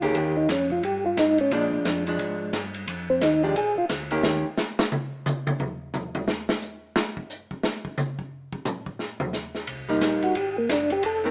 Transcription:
Already playing: D2
0.02 D#3 A#3 C#4 G4 G#4, ride
0.15 D#2 G4, kick, ride
0.37 D#4
0.49 F2 C#4, kick, snare, hi-hat pedal, ride
0.70 F4, kick
0.83 G2 G4, kick, ride
1.06 F4
1.17 G#2 D#4, kick, snare, hi-hat pedal, ride
1.38 C#4, ride
1.51 A#2 F3 G#3 D4, kick, ride
1.72 A#2
1.85 F2, kick, snare, hi-hat pedal, ride
2.07 F3 G#3 D4, ride
2.19 G#2, kick, ride
2.53 G2, kick, snare, hi-hat pedal, ride
2.74 ride
2.87 F2, kick, ride
3.10 C4
3.21 D#2 D#4, kick, snare, hi-hat pedal, ride
3.43 F3 G#3 D4 G4
3.56 A#1 G#4, kick, ride
3.76 A#1 F4
3.89 D2, kick, snare, hi-hat pedal, ride
4.11 D#3 A#3 C#4 G4, ride
4.23 D#2, snare
4.57 snare, hi-hat pedal
4.79 snare
4.92 high tom
5.26 hi-hat pedal, high tom
5.47 high tom
5.60 floor tom
5.94 floor tom, hi-hat pedal
6.15 floor tom
6.28 snare
6.49 snare
6.62 hi-hat pedal
6.96 snare
7.17 kick
7.30 hi-hat pedal
7.51 kick
7.63 snare
7.85 kick
7.98 hi-hat pedal, high tom
8.19 kick
8.53 kick
8.65 hi-hat pedal, mid tom
8.86 kick
8.99 snare
9.20 floor tom
9.33 snare, hi-hat pedal
9.55 snare
9.67 C2, kick, ride
9.89 G3 A#3 D#4
10.01 A#1, kick, snare, hi-hat pedal, ride
10.22 A#1 F#4, ride
10.35 G#1 G4, kick, ride
10.58 A#3
10.69 F#1 D4, kick, snare, hi-hat pedal, ride
10.90 G4, ride
11.03 F1 A4, kick, ride
11.24 D#3 A3 C4 A#4

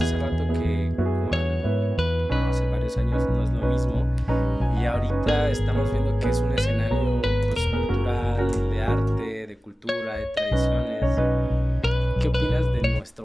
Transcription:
0.00 E2 B2 B3 E4 G#4
0.32 E2
0.49 B3 E4 G#4
0.65 E2
0.98 F#2 B3 E4 F#4
1.06 G#4
1.31 E2 C#5
1.64 G#2 B3 E4 B4
1.97 E2 B4
2.30 B1 C#4 D#4 B4
2.96 B1
3.12 C#4 D#4 B4
3.29 B1
3.62 B1 C#4 D#4 B4
3.94 B1
4.27 A#1 C#4 D#4 B4 A#5
4.60 B1 G#5
4.77 F#5
4.94 F#1 D#5
5.09 C#4 D#4 B4
5.26 G#1 B3 G#4 A#4
5.59 G#1
5.75 B3 G#4 C#5
5.92 G#1
6.23 A#1 B3 G#4 B4
6.58 G#1 C#5
6.91 B1 B3 G#4 A#5
7.09 B4
7.24 G#1 B4
7.56 E1 A#4
7.73 B3 G#4 A#4
7.89 F#1 C#3 C#4 F#4 A#4
8.22 F#1
8.38 C#4 F#4 A#4
8.55 F#1
8.87 G#1 C#4 F#4 A#4
9.89 C#5
10.37 D#5
10.51 B1 C#4 D#4 B4
11.01 B1 C#4 D#4 C#5
11.17 B1 C#4 D#4 B4
11.50 B1
11.83 B1 B4
12.16 B1
12.34 B4
12.49 B1
12.81 B1 C#5

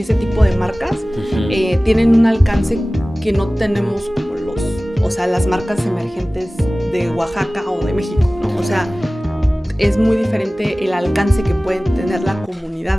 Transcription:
Already playing: G3 A#3 C4 D#4
0.09 G#1 G#3 A#3 C4 D#4 A#4, kick, closed hi-hat, tambourine
0.32 closed hi-hat, tambourine
0.51 G#2, closed hi-hat
0.73 closed hi-hat, tambourine
0.90 G#4, snare, closed hi-hat, tambourine
1.13 closed hi-hat, tambourine
1.31 D#2 G#3 A#3 C4 D#4, closed hi-hat
1.53 closed hi-hat, tambourine
1.71 G4, kick, closed hi-hat, tambourine
1.94 D#2, closed hi-hat, tambourine
2.14 closed hi-hat
2.34 muted fretless electric bass stroke, closed hi-hat, tambourine
2.53 D#2 G3 A#3 C4 D#4, snare, closed hi-hat, tambourine
2.74 G3 A#3 C4 D#4, closed hi-hat, tambourine
2.94 D#2, kick, closed hi-hat
3.16 closed hi-hat, tambourine
3.33 A#1 F3 G#3 C4 D#4 G#4, kick, closed hi-hat, tambourine
3.56 closed hi-hat, tambourine
3.75 A#2, closed hi-hat
3.97 closed hi-hat, tambourine
4.16 snare, closed hi-hat, tambourine
4.37 closed hi-hat, tambourine
4.55 G#1 F3 G#3 C4 D#4 A#4, closed hi-hat
4.78 closed hi-hat, tambourine
4.97 G#2 A#4, kick, closed hi-hat, tambourine
5.18 closed hi-hat, tambourine
5.36 F3 G#3 C4 D#4, kick, closed hi-hat
5.59 muted fretless electric bass stroke, closed hi-hat, tambourine
5.78 A#2 F4, snare, closed hi-hat, tambourine
6.00 closed hi-hat, tambourine
6.19 G#1, closed hi-hat
6.40 closed hi-hat, tambourine
6.58 A#1 F3 G#3 C4 D#4 A#4, kick, closed hi-hat, tambourine
6.80 closed hi-hat, tambourine
7.00 A#2, closed hi-hat
7.21 closed hi-hat, tambourine
7.40 G#4, snare, closed hi-hat, tambourine
7.61 closed hi-hat, tambourine
7.80 G#1 F3 G#3 C4 D#4, closed hi-hat
8.03 closed hi-hat, tambourine
8.21 F4, kick, closed hi-hat, tambourine
8.43 G#2, closed hi-hat, tambourine
8.61 F3 G#3 C4 D#4, closed hi-hat
8.84 closed hi-hat, tambourine
9.02 A#2 D#4, snare, closed hi-hat, tambourine
9.23 D#2, closed hi-hat, tambourine
9.43 kick, closed hi-hat
9.64 G#1, closed hi-hat, tambourine
9.82 G#1 G#3 A#3 C4 D#4 C5, kick, closed hi-hat, tambourine
10.05 closed hi-hat, tambourine
10.23 G#2, closed hi-hat
10.45 G#4, closed hi-hat, tambourine
10.64 snare, closed hi-hat, tambourine
10.86 closed hi-hat, tambourine
11.04 D#2 G3 A#3 C4 D#4 G4, closed hi-hat
11.27 closed hi-hat, tambourine
11.45 D#2, kick, closed hi-hat, tambourine
11.67 closed hi-hat, tambourine
11.85 G3 A#3 C4 D#4 F4, kick, closed hi-hat
12.07 muted fretless electric bass stroke, closed hi-hat, tambourine
12.26 G#2 D#4, snare, closed hi-hat, tambourine

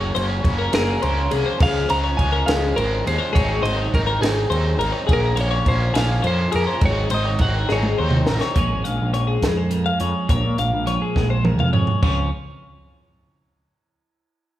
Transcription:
Already playing: F#1 F#2 C#3 F#3 A#3 C#4 G#4 C#5
0.14 F#1 F#3 A#3 C#4 C5, ride
0.29 C#5
0.42 F#1 C#3 F#3 A#3 C#4, kick, ride
0.59 A#4
0.72 F#1 F#3 A#3 C#4 G#4 A#4, snare, ride
1.01 C#2 C#3 F#3 A#3 C#4 C5, ride
1.29 C2 F#3 A#3 C#4 G#4, ride
1.46 C5
1.58 C#2 C#3 F3 G#3 C#4 G#4, kick, crash
1.63 F5
1.88 C#2 F3 G#3 C#4 C5 A#5, ride
2.04 C#5
2.17 C#2 C#3 F3 G#3 C#4 G#5, kick, ride
2.32 A#4
2.46 C#2 F3 G#3 C#4 G#4 F5, snare, ride
2.76 G#1 C#3 F3 G#3 C#4 A#4 C5, ride
3.04 D#2 G#3 C#4 G#4 C5, ride
3.08 F3
3.18 C5
3.33 G#1 G#2 D#3 F#3 C4 D#4 G#4 C#5, kick, ride
3.62 G#1 C4 D#4 C5 D#5, ride
3.67 F#3
3.77 C#5
3.94 G#1 D#3 F#3 C4 D#4 A#4, kick, ride
4.07 A#4
4.21 G#1 F#3 C4 D#4 G#4, snare, ride
4.50 D#2 D#3 F#3 C4 D#4 C5, ride
4.79 G#1 C4 D#4 A#4, ride
4.83 F#3
4.92 C#5
5.07 A#1 A#2 F3 A#3 C#4 G#4, kick, ride
5.13 A#4
5.35 A#1 A#3 C#4 C5, ride
5.40 F3 C#5
5.51 C#5
5.66 A#1 A#2 F3 A#3 C#4 C5, kick, ride
5.81 A#4
5.94 A#1 F3 A#3 C#4 G#4 F5, snare, ride
6.22 F2 A#2 F3 A#3 C#4 C5, ride
6.27 C5
6.52 F2 A#3 C#4 G#4 A#4, ride
6.56 F3
6.67 C5
6.81 G#1 G#2 D#3 F#3 C4 D#4 G#4, kick, ride
6.86 C#5
7.10 G#1 F#3 C4 D#4 C5, ride
7.14 D#5
7.26 C#5
7.39 G#1 D#3 F#3 C4 D#4 F#5, kick, ride
7.54 A#4
7.69 G#1 F#3 C4 D#4 G#4 C#5, snare
7.83 high tom
7.98 D#2 D#3 F#3 C4 D#4 C5
8.11 mid tom
8.26 A1 F#3 C4 D#4 A#4, snare
8.41 C#5, snare
8.55 A#1 A#2 F3 G#3 C#4 C#5, kick, closed hi-hat
8.59 G#4
8.72 G#1
8.84 A#1 F5, closed hi-hat
9.02 A#1
9.14 F3 C#5, closed hi-hat
9.27 G#4
9.42 F2 G#3, kick, snare, closed hi-hat
9.57 C5
9.70 F2 A#4, closed hi-hat
9.86 F5
10.00 F2 G#4 C#5, closed hi-hat
10.29 A#1 A#2 C#5, kick, closed hi-hat
10.44 A#2
10.58 A#1 F5, closed hi-hat
10.73 A#1
10.86 F3 C#5, closed hi-hat
11.02 G#4
11.16 A#1 G#3, kick, snare
11.30 C5
11.43 F2 A#4, mid tom
11.59 F2 F5, mid tom
11.73 G#4 C#5, floor tom
11.87 floor tom
12.02 C#2 C#3 F3 C4 C#4 F4 C#5, kick, crash

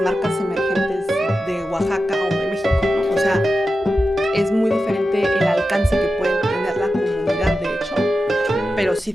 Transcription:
Already playing: A3 G4 C#5
0.24 E3 A4
0.56 G4 C5
0.75 A3 G4 C#5
1.09 C#5 E5
1.28 A2 C#5
1.80 A3 G4
2.13 D#5
2.30 E3 D#5
2.64 C#5 E5
2.82 A3 G4 E5
3.16 C#5
3.34 A2 G4
3.44 D#5
3.67 E5
3.85 A3 G4
4.17 E5
4.36 E3
4.70 C#5
4.89 A3 G4
5.23 C#5
5.40 E3 D5 E5
5.57 C5
5.74 D5
5.92 B3 G#4 D5
6.24 C5
6.43 B2 B4
6.76 G#4
6.94 B3 G#4
7.27 D5
7.46 E3 D5 E5
7.64 C5
7.81 D5
7.96 B3 G#4 D5
8.30 C5
8.49 B2 B4
8.82 G#4

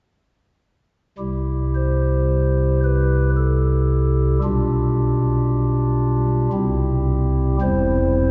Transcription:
1.18 C2 C3 G3 E4 G4
1.75 C5
2.84 B4
3.37 A4
4.43 B1 B2 G3 D4 F4 G4
6.53 C2 C3 G3 C4 E4
7.61 E1 E2 G3 C4 E4 C5

